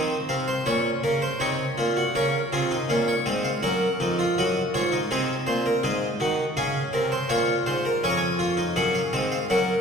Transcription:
Already playing: D#3 C4 D#5
0.29 C3 F5
0.48 C5
0.66 A#2 C#4 C#5
1.04 C#3 A#4
1.22 C5
1.40 C3 D#4 C#5
1.78 A#2 F4
1.97 F#4
2.15 C#3 C#4 A#4 C#5
2.52 C3 F4 G#4
2.71 D#4
2.89 A#2 C#4 F5
3.08 C#5
3.26 G#2 C4 D#5
3.44 F5
3.63 F#2 C#4 A#4 F#5
4.00 F2 D#4
4.19 F4
4.38 F#2 F#4 D#5
4.74 G#2 F4 C#5
4.92 D#4
5.11 C3 C4 G#4 D#5
5.47 A#2 C5
5.66 A#4
5.83 G#2 D#4 G#4
6.20 D#3 F#4
6.57 C#3 C#4 G#4 F5
6.93 C3 A#4
7.12 C5
7.29 A#2 F4 C#5 F5
7.66 G#2 C5
7.85 A#4
8.04 F2 C#4 C#5 G#5
8.10 A#5
8.17 G#5
8.39 F4
8.57 D#4
8.76 F#2 C#4 G#4 F#5
8.95 F5
9.13 G#2 C4 D#5
9.32 F5
9.50 F#2 C#4 A#4 F#5

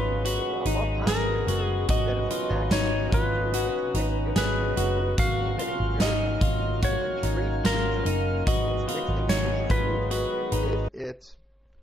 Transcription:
Already playing: G#1 C#3 F#3 G#3 B3 F4 B4
0.25 F#4, closed hi-hat
0.65 G#1 D#4, closed hi-hat
1.06 G#1 G#4 A#4, snare, closed hi-hat, tambourine
1.47 F#1 F#4, closed hi-hat
1.65 G#4
1.88 G#1 F#3 B3 D#4 F#4 D#5, kick, closed hi-hat
2.30 F4, closed hi-hat
2.51 G#1
2.71 G#1 D#4 C#5, snare, closed hi-hat, tambourine
3.12 G#1 F4 B4, kick, closed hi-hat
3.54 F#4, closed hi-hat
3.94 G#1 D#4, closed hi-hat
4.36 G#1 G#4 B4, snare, closed hi-hat, tambourine
4.77 F#1 F#4, closed hi-hat
5.18 G#1 F#3 A#3 F#4 F5, kick, closed hi-hat
5.59 F4, closed hi-hat
5.80 G#1
6.00 G#1 D#4 D#5, snare, closed hi-hat, tambourine
6.41 G#1 F4, kick, closed hi-hat
6.83 F#4 C#5, kick, closed hi-hat
7.23 G#1 D#4, closed hi-hat
7.64 G#1 F4 A#4, snare, closed hi-hat, tambourine
8.05 F#1 D#4, closed hi-hat
8.46 G#1 D#3 F#3 G#3 B3 F#4 D#5, kick, closed hi-hat
8.88 F4, closed hi-hat
9.09 G#1
9.29 G#1 D#4 C#5, snare, closed hi-hat, tambourine
9.70 G#1 F4 B4, kick, closed hi-hat
10.11 F#4, closed hi-hat
10.52 G#1 D#4, closed hi-hat

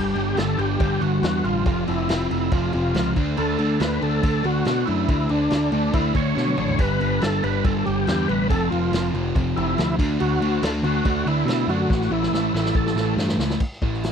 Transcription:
Already playing: G1 G2 D3 G3 G4
0.15 G1 G2 D3 G3, crash
0.37 G1 G2 D3 G3 A4, snare, crash
0.57 G1 G2 D3 G3 G4, crash
0.79 G1 G2 D3 G3, kick, crash
1.01 G1 G2 D3 G3 F#4, crash
1.22 E2 G2 D3 G3, snare, crash
1.44 A1 G2 D3 G3 F4, crash
1.65 F1 F2 C3 F3, kick, crash
1.87 F1 F2 C3 F3 E4, crash
2.08 F1 F2 C3 F3, snare, crash
2.30 F1 F2 C3 F3 E4, crash
2.52 F1 F2 C3 F3 F4, kick, crash
2.73 F1 F2 C3 F3 F4, crash
2.94 C#2 F2 C3 F3, snare, crash
3.16 D2 D3 A3 D4, kick, crash
3.37 D2 D3 A3 D4 A4, crash
3.58 D2 D3 A3 D4, crash
3.80 D2 D3 A3 D4 B4, snare, crash
4.01 D2 D3 A3 D4 A4, crash
4.22 D2 D3 A3 D4, kick, crash
4.43 D2 D3 A3 D4 F#4, crash
4.65 B2 D3 A3 D4, snare, crash
4.86 F#2 D3 A3 D4 E4, crash
5.08 D2 D3 A3 D4, kick, crash
5.29 D2 D3 A3 D4, crash
5.51 D2 D3 A3 D4, snare, crash
5.72 D2 D3 A3 D4, crash
5.93 D2 D3 A3 D4 E4, kick, crash
6.15 D2 D3 A3 D4 C#5, kick, crash
6.35 B2 D3 A3 D4, snare
6.47 high tom
6.58 A1 D3 A3 D4, mid tom
6.68 floor tom
6.79 G1 G2 D3 G3 B4, kick, crash
7.00 G1 G2 D3 G3, crash
7.21 G1 G2 D3 G3 A4, snare, crash
7.43 G1 G2 D3 G3 B4, crash
7.65 G1 G2 D3 G3 A4, kick, crash
7.78 A4
7.86 G1 G2 D3 G3 G4, crash
8.07 E2 G2 D3 G3, snare, crash
8.28 A1 G2 D3 G3 B4, crash
8.50 F1 F2 C3 F3 A4, kick, crash
8.70 F1 F2 C3 F3 F4, crash
8.92 F1 F2 C3 F3, snare, crash
9.14 F1 F2 C3 F3, crash
9.35 F1 F2 C3 F3, kick, crash
9.56 F1 F2 C3 F3 E4, crash
9.78 D2 F2 C3 F3, snare, crash
9.99 D2 D3 A3 D4, kick, crash
10.20 D2 D3 A3 D4 F#4, crash
10.41 D2 D3 A3 D4, crash
10.62 D2 D3 A3 D4 A4, snare, crash
10.83 D2 D3 A3 D4 F#4, crash
11.05 D2 D3 A3 D4, kick, crash
11.25 D2 D3 A3 D4 E4, crash
11.46 B2 D3 A3 D4, snare, crash
11.67 F#2 D3 A3 D4 F#4, crash
11.90 A1 A2 E3 A3, kick, snare
12.02 snare
12.10 A1 A2 E3 A3 E4
12.23 snare
12.32 A1 A2 E3 A3, snare
12.53 A1 A2 E3 A3 E4, snare
12.66 snare
12.75 A1 A2 E3 A3 A4, kick
12.86 snare
12.94 A1 A2 E3 A3, snare
13.17 G2 A2 E3 A3, snare
13.29 snare
13.38 C#2 A2 E3 A3, snare
13.50 snare
13.60 kick, crash
13.72 snare
13.82 A1 A2 E3 A3, kick
13.94 snare
14.03 snare, open hi-hat

